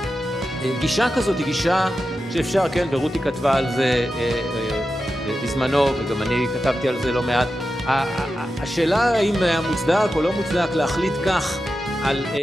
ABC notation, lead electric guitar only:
X:1
M:4/4
L:1/16
Q:1/4=155
K:B
V:1 name="Lead electric guitar"
B4 c4 d6 A2- | A6 z8 z2 | z4 f4 d4 d4 | e3 d3 c6 G4 |
B4 c4 B6 A2- | A6 z8 e2 | d3 B3 c6 B4 | B4 c4 G6 e2 |]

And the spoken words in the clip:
שגישה כזאת היא גישה שאפשר, כן, ורותי כתבה על זה אה, אה, בזמנו, וגם אני כתבתי על זה לא מעט. השאלה האם מוצדק או לא מוצדק להחליט כך על